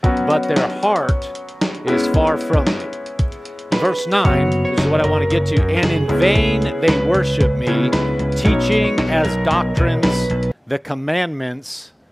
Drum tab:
HH |xxxxxxxxxxxxxxxx|xxxxxxxxxxxxxxxx|x-x-x-x-x-x-x-xx|x-x-x-x-x-x-x-xx|
SD |----o-------o---|----o-------o---|----o-------o---|----o-------o---|
BD |o-------o-------|o--o----o-------|o---------o-----|o-------o-------|

HH |x-x-x-x-x-x-x-xx|
SD |----o-------o---|
BD |o---------o-----|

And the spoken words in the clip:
but their heart is far from me. In verse 9, which is what I want to get to, and in vain they worship me, teaching as doctrines the commandments